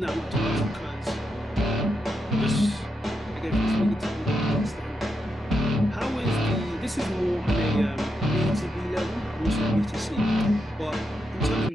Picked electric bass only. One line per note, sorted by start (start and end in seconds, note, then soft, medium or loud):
0.07 0.30 D1 medium
0.33 0.55 A1 loud
0.58 0.80 D1 loud
0.84 1.06 D1 medium
1.08 1.30 D1 medium
1.32 1.55 D1 medium
1.57 1.79 D1 medium
1.82 2.04 D1 medium
2.07 2.29 D1 medium
2.32 2.54 A1 loud
2.57 2.79 D1 medium
2.80 3.03 D1 medium
3.05 3.28 D1 loud
3.29 3.52 D1 medium
3.54 3.77 D1 loud
3.79 4.02 D1 medium
4.04 4.27 D1 medium
4.28 4.51 A1 medium
4.53 4.76 D1 medium
4.77 5.00 D1 medium
5.01 5.24 D1 medium
5.27 5.50 D1 medium
5.52 5.74 D1 loud
5.75 5.98 D1 loud
6.00 6.23 D1 medium
6.24 6.47 A1 loud
6.48 6.72 D1 medium
6.75 6.97 D1 medium
6.99 7.22 D1 medium
7.24 7.47 D1 medium
7.49 7.71 D1 loud
7.75 7.97 D1 medium
7.99 8.21 D1 loud
8.24 8.46 A1 medium
8.48 8.70 D1 medium
8.72 8.94 D1 medium
8.97 9.19 D1 medium
9.21 9.43 D1 loud
9.46 9.68 D1 loud
9.72 9.93 D1 medium
9.95 10.17 D1 medium
10.20 10.42 A1 medium
10.45 10.67 D1 medium
10.68 10.91 D1 medium
10.94 11.16 D1 medium
11.20 11.41 D1 medium
11.43 11.65 D1 loud